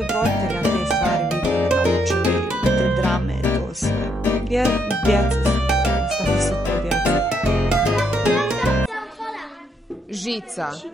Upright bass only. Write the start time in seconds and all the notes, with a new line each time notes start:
0.22 G1
0.62 D2
1.02 D#2
1.43 F2
2.63 C2
3.82 G1
5.03 C2
6.24 G1
7.43 F1
7.83 G#1
8.23 A#1
8.63 C2